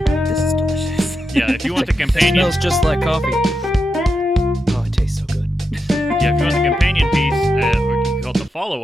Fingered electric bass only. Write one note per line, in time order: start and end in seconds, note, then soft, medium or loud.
0.07 0.32 F1 medium
0.38 1.30 F1 loud
1.30 1.90 C2 medium
2.21 2.46 C2 medium
2.52 2.76 F1 medium
2.83 3.75 C2 loud
3.75 4.24 D2 medium
4.37 4.61 C2 medium
4.67 4.91 A1 medium
4.98 5.22 G1 medium
5.29 6.16 G1 loud
6.21 6.70 D2 medium
6.81 7.06 G1 medium
7.12 7.37 D2 medium
7.43 7.67 G1 medium
7.73 8.48 C2 medium